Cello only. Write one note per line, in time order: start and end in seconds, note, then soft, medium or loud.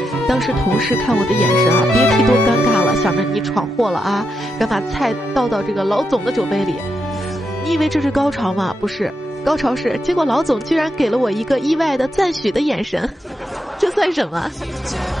0.12 0.20 C#3 medium
0.32 0.40 C#3 medium
0.52 0.60 C#3 medium
0.72 0.79 D3 medium
0.91 0.99 D3 medium
1.11 1.18 D3 medium
1.31 1.93 B2 medium
1.91 2.52 A2 medium
2.53 3.56 D3 medium
3.79 6.14 D3 soft
6.18 6.78 D3 soft
6.79 7.45 F#2 soft
7.44 8.13 G2 soft
8.12 8.61 A2 soft
8.87 12.57 D3 soft